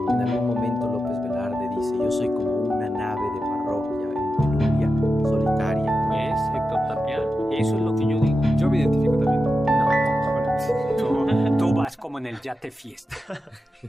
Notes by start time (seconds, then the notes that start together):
0.08 B2 F#5
0.32 D5
0.56 A5
0.81 D5
1.05 E5
1.30 D5
1.53 A5
1.77 F#4
1.99 D4 D5
2.23 F#4
2.45 D5
2.70 F#5
2.95 A5
3.17 B5
3.41 D4 A5
3.67 D5
3.90 F#4
4.16 A5
4.39 D2
4.60 A2
4.82 E4
5.03 A4
5.25 C#5
5.46 F#5
5.67 E5
5.87 A5
6.10 E5
6.31 A5
6.54 E5
6.75 F#5
6.96 C#5
7.17 A4
7.38 E4
7.59 A2
7.81 E4
8.02 A2
8.22 D2
8.44 A2
8.64 C#4
8.85 A4
9.07 B4
9.27 F#5
9.46 C#5
9.67 A5
9.87 C#5 C#6 A6
9.92 B6
10.07 A5
10.27 C#5
10.47 F#5
10.69 B4
10.90 A4
11.10 C#4
11.31 A2
11.50 C#4
11.71 A2